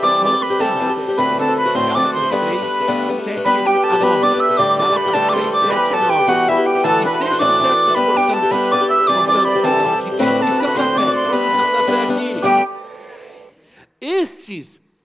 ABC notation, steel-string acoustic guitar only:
X:1
M:6/8
L:1/16
Q:3/8=107
K:G
V:1 name="Steel-string acoustic guitar"
[C,E,G,CG]2 [E,G,CG] [G,CG]2 [G,CG] [C,E,G,CG]2 [E,G,CG] [G,CG]2 [G,CG] | [D,,A,,D,A,CF]2 [D,A,CF] [D,A,CF]2 [D,A,CF] [D,,A,,D,A,CF]2 [D,A,CF] [D,A,CF]2 [D,A,CF] | [G,,D,G,A,B,D]2 [G,A,D] [G,A,B,D]2 [G,A,B,D] [G,,D,G,A,B,D]2 [G,A,B,D] [G,A,B,D]2 [G,A,B,D] | [G,B,DG]2 [G,B,DG] [B,DG]2 [B,DG] [G,B,DG]2 [G,B,DG] [B,DG]2 [B,DG] |
[D,,A,,D,G,A,G]2 [D,G,A,G] [D,G,A,G]2 [D,G,A,G] [D,,A,,D,G,A,G]2 [D,G,A,G] [D,G,A,G]2 [D,G,A,G] | [E,G,B,G]2 [G,B,G] [G,B,G]2 [G,B,G] [E,G,B,G]2 [E,G,B,G] [G,B,G]2 [G,B,G] | [D,,A,,E,A,DF]2 [E,A,DF] [E,A,DF]2 [E,A,DF] [D,,A,,E,A,DF]2 [E,A,DF] [E,A,DF]2 [E,A,DF] | [G,B,DG]2 [G,B,DG] [B,DG]2 [B,DG] [G,B,DG]2 [G,B,DG] [B,DG]2 [B,DG] |
[C,E,G,CG]2 [E,G,CG] [G,CG]2 [G,CG] [C,E,G,CG]2 [E,G,CG] [G,CG]2 [G,CG] | [D,,A,,D,A,CF]2 [D,CF] [D,A,CF]2 [D,A,CF] [D,,A,,D,A,CF]2 [D,A,CF] [D,A,CF]2 [D,A,CF] | [G,A,B,D]2 [G,A,B,D] [A,B,D]2 [A,B,D] [G,A,B,D]2 [G,A,B,D] [A,B,D]2 [A,B,D] | [G,,D,G,A,B,D]2 z8 z2 |]